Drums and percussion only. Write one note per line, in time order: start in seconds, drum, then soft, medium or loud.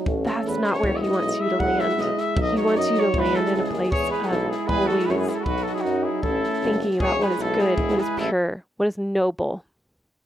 0.06 kick loud
0.26 snare soft
0.45 snare soft
0.64 snare soft
0.74 snare soft
0.83 kick medium
1.03 snare soft
1.12 snare soft
1.21 snare soft
1.60 kick medium
1.79 snare soft
1.89 snare soft
1.98 snare soft
2.18 snare soft
2.37 kick loud
2.56 snare soft
2.66 snare soft
2.75 snare soft
2.94 snare soft
3.14 kick medium
3.25 snare soft
3.34 snare soft
3.46 snare soft
3.54 snare soft
3.65 snare soft
3.73 snare soft
3.84 snare soft
3.92 kick loud
4.04 snare soft
4.13 snare soft
4.23 snare soft
4.32 snare soft
4.52 snare soft
4.69 kick medium
4.80 snare soft
4.89 snare soft
4.99 snare soft
5.09 snare soft
5.27 snare soft
5.46 kick medium
5.57 snare soft
5.67 snare soft
5.77 snare soft
5.85 snare soft
6.23 kick medium
6.44 snare soft
6.53 snare soft
6.61 snare soft
6.72 snare soft
6.81 snare soft
6.91 snare soft
7.00 kick medium
7.20 snare soft
7.31 snare soft
7.39 snare soft
7.59 snare soft
7.78 kick medium
7.88 snare soft
7.98 snare soft
8.18 snare soft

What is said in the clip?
that's not where He wants you to land. He wants you to land in a place of always thinking about what is good, what is pure, what is noble,